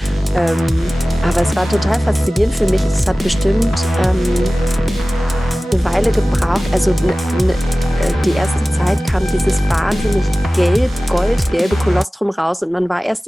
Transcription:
0.00 0.36 G1 loud
0.00 12.05 E3 medium
0.00 12.05 B3 medium
0.00 12.05 B4 medium
0.00 5.70 E5 medium
0.05 closed hi-hat medium
0.26 closed hi-hat medium
0.26 ride soft
0.38 0.78 E2 loud
0.47 open hi-hat loud
0.59 closed hi-hat soft
0.68 kick loud
0.68 closed hi-hat medium
0.68 ride medium
0.80 1.41 E1 medium
0.89 closed hi-hat medium
1.01 closed hi-hat medium
1.10 ride soft
1.31 closed hi-hat medium
1.31 open hi-hat medium
1.38 closed hi-hat medium
1.43 1.83 D2 loud
1.52 snare loud
1.52 closed hi-hat medium
1.52 ride medium
1.73 closed hi-hat medium
1.84 2.25 D2 medium
1.94 closed hi-hat medium
1.94 ride soft
2.15 open hi-hat medium
2.26 closed hi-hat soft
2.36 2.67 E1 loud
2.36 kick loud
2.36 closed hi-hat medium
2.36 ride medium
2.57 closed hi-hat medium
2.68 3.30 G1 medium
2.68 closed hi-hat medium
2.78 ride soft
2.99 kick medium
2.99 closed hi-hat medium
3.03 closed hi-hat medium
3.06 closed hi-hat medium
3.20 snare loud
3.20 closed hi-hat medium
3.20 ride medium
3.31 3.71 G1 loud
3.41 closed hi-hat medium
3.62 closed hi-hat medium
3.62 ride soft
3.73 4.13 E2 loud
3.83 open hi-hat medium
3.94 closed hi-hat soft
4.04 kick loud
4.04 closed hi-hat medium
4.04 ride medium
4.15 4.76 E1 medium
4.25 closed hi-hat medium
4.36 closed hi-hat medium
4.46 ride soft
4.67 closed hi-hat medium
4.67 open hi-hat medium
4.74 closed hi-hat medium
4.78 4.97 E1 loud
4.88 snare loud
4.88 closed hi-hat medium
4.88 ride medium
4.99 5.39 E1 loud
5.09 closed hi-hat medium
5.30 closed hi-hat medium
5.30 ride soft
5.41 5.49 E1 loud
5.51 open hi-hat medium
5.62 closed hi-hat soft
5.72 6.02 E1 loud
5.72 12.05 G5 medium
5.72 kick loud
5.72 closed hi-hat medium
5.72 ride medium
5.93 closed hi-hat medium
6.04 6.65 G1 medium
6.04 closed hi-hat medium
6.14 ride soft
6.35 kick medium
6.35 closed hi-hat soft
6.39 closed hi-hat medium
6.42 closed hi-hat medium
6.56 snare loud
6.56 closed hi-hat medium
6.56 ride medium
6.67 7.07 G1 loud
6.77 closed hi-hat medium
6.98 closed hi-hat medium
6.98 ride soft
7.09 7.49 E2 loud
7.19 open hi-hat medium
7.30 closed hi-hat soft
7.40 kick loud
7.40 closed hi-hat medium
7.40 ride medium
7.51 8.12 E1 medium
7.61 closed hi-hat soft
7.72 closed hi-hat medium
7.82 ride soft
8.03 closed hi-hat medium
8.03 open hi-hat medium
8.10 closed hi-hat medium
8.14 8.54 D2 loud
8.24 snare loud
8.24 closed hi-hat medium
8.24 ride medium
8.45 closed hi-hat medium
8.56 8.96 D2 loud
8.66 closed hi-hat medium
8.66 ride soft
8.87 open hi-hat medium
8.98 closed hi-hat soft
9.08 9.38 E1 loud
9.08 kick loud
9.08 closed hi-hat medium
9.08 ride medium
9.29 closed hi-hat medium
9.40 10.01 G1 medium
9.40 closed hi-hat medium
9.50 ride soft
9.70 kick medium
9.70 closed hi-hat soft
9.74 closed hi-hat medium
9.78 closed hi-hat medium
9.91 snare loud
9.91 closed hi-hat medium
9.91 ride medium
10.03 10.43 G1 loud
10.12 closed hi-hat medium
10.33 closed hi-hat medium
10.33 ride medium
10.45 10.85 E2 loud
10.54 open hi-hat loud
10.66 closed hi-hat soft
10.75 kick loud
10.75 closed hi-hat medium
10.75 ride medium
10.87 11.48 E1 medium
10.96 closed hi-hat medium
11.08 closed hi-hat medium
11.17 ride soft
11.38 kick medium
11.38 closed hi-hat medium
11.38 open hi-hat medium
11.45 closed hi-hat medium
11.59 snare loud
11.59 closed hi-hat medium
11.59 ride medium
11.70 12.05 D2 loud
11.80 closed hi-hat medium
12.01 closed hi-hat medium
12.01 ride soft

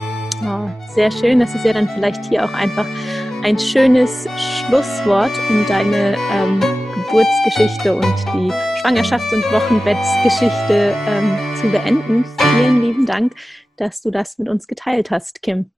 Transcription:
0.00 0.68 A2 medium
0.00 0.67 A4 medium
0.00 0.38 A5 medium
0.00 0.42 D6 medium
0.42 0.50 F#5 medium
0.67 0.72 E5 soft
0.80 0.90 F#5 soft
0.91 1.90 D3 soft
0.91 1.36 A3 soft
0.91 1.36 F#4 soft
0.91 1.17 B4 medium
1.15 1.39 A4 medium
1.39 1.87 A3 soft
1.39 1.89 F#4 soft
1.39 1.87 F#5 medium
1.88 2.37 C#3 soft
1.88 2.35 A3 soft
1.88 2.37 G4 medium
1.88 1.96 E5 medium
2.12 2.20 E5 medium
2.35 3.32 D3 medium
2.35 3.79 A3 medium
2.35 3.77 F#4 medium
2.35 3.05 D5 medium
3.07 3.30 C#5 medium
3.31 3.78 C#3 medium
3.31 3.39 B4 medium
3.55 3.63 A4 medium
3.78 4.75 B2 medium
3.78 4.25 D4 medium
3.78 4.24 F#4 medium
3.78 3.86 B4 medium
4.02 4.10 A4 medium
4.25 4.75 D4 medium
4.25 4.72 F#4 medium
4.25 4.74 F#5 medium
4.72 5.22 A#2 medium
4.72 5.21 C#4 medium
4.72 5.20 F#4 medium
4.72 4.96 E5 loud
4.97 5.05 E5 medium
5.20 6.61 B2 medium
5.20 6.15 D4 medium
5.20 6.13 F#4 medium
5.20 5.91 D5 loud
5.92 6.00 C#5 loud
6.15 6.62 D4 medium
6.15 6.61 F#4 medium
6.15 6.37 B4 loud
6.38 6.46 A4 medium
6.61 6.99 B2 loud
6.61 6.69 C#5 loud
6.85 7.10 B4 medium
7.08 7.45 D4 medium
7.08 7.44 G4 medium
7.08 7.55 G5 loud
7.55 7.93 A2 medium
7.55 7.91 C#4 medium
7.55 7.91 A4 medium
7.55 7.64 F#5 loud
7.79 7.87 F#5 loud
8.02 8.39 G2 loud
8.02 8.10 B4 loud
8.26 8.34 G4 medium
8.49 8.84 B3 medium
8.49 8.84 E4 medium
8.49 8.95 E5 loud
8.95 9.33 F#2 medium
8.95 9.31 A3 medium
8.95 9.31 F#4 medium
8.95 9.03 D5 loud
9.19 9.44 D5 loud
9.43 10.40 G2 medium
9.43 9.87 B3 medium
9.43 9.87 E4 medium
9.43 9.68 C#5 loud
9.67 9.90 B4 medium
9.89 10.39 B3 medium
9.89 10.15 E4 medium
9.89 10.39 G5 loud
10.14 10.38 F#4 medium
10.37 10.87 A2 medium
10.37 10.89 C#4 medium
10.37 10.88 G4 medium
10.37 10.87 E5 loud
10.87 12.16 D3 medium
10.87 11.38 D4 medium
10.87 11.37 F#4 medium
10.87 11.39 E5 medium
11.38 12.17 D4 medium
11.38 12.17 F#4 medium
11.38 12.14 D5 medium
12.39 12.68 D3 loud
12.39 12.68 D4 medium
12.39 12.67 F#4 loud
12.39 12.67 D5 loud

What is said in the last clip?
Oh, sehr schön. Das ist ja dann vielleicht hier auch einfach ein schönes Schlusswort, um deine ähm, Geburtsgeschichte und die Schwangerschafts- und Wochenbettsgeschichte ähm, zu beenden. Vielen lieben Dank, dass du das mit uns geteilt hast, Kim.